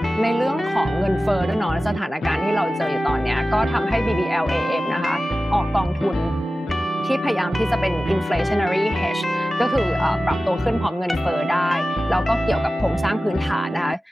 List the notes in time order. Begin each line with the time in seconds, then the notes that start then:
0.00 E2 E3 G3 D4
0.04 F#4 A4
0.59 G4
0.84 B1 E3 G3 D4 F#5
1.40 E2 E3 G3 D4 F#4
1.69 B1
1.84 E2
2.23 D2 E3 C4 D4 A4
2.27 G4
2.81 G4
3.08 A1 E3 C4 D4 G4
3.37 G4
3.62 D2 E3 C4 D4
3.67 G4
3.90 A1 B4
4.07 D2
4.46 D2 E3 C4 D4 C5
4.51 G4
5.04 D5
5.30 A1 E3 C4 D4 G4
5.85 D2
6.01 E3 C4 D4 F#4
6.13 A1 E3 C4 D4 A4
6.29 D2
6.67 E2 E3 G3 D4
6.71 F#4 D5
7.52 B1 E3 G3 D4 F#4 B4
8.06 E2 E3 G3 D4
8.11 F#4
8.35 B1
8.39 G4
8.51 E2
8.67 A4
8.90 E2 E3 G3 D4
8.95 F#4 B4
9.23 C5
9.51 D5
9.75 B1 E3 G3 D4 F#4 E5
10.31 E2 E3 G3 D4 F#4
10.58 B1
10.74 E2
11.10 E3 F#5
11.14 D2 C4 D4 G4 E5
11.71 D5
11.96 A1 E3 C4 D4 G4
12.26 E5
12.51 D2 E3 C4 D4
12.55 G4
12.79 A1
12.96 D2
13.33 D2 E3 C4 D4
13.38 G4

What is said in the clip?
ในเรื่องของเงินเฟ้อด้วยเนาะสถานการณ์ที่เราเจออยู่ตอนนี้ก็ทำให้ BBLAF นะคะ ออกกองทุน ที่พยายามที่จะเป็น inflationary hedge ก็คือปรับตัวขึ้นพร้อมเงินเฟอ้อได้แล้วก็เกี่ยวกับโครงสร้างพื้นฐานนะคะ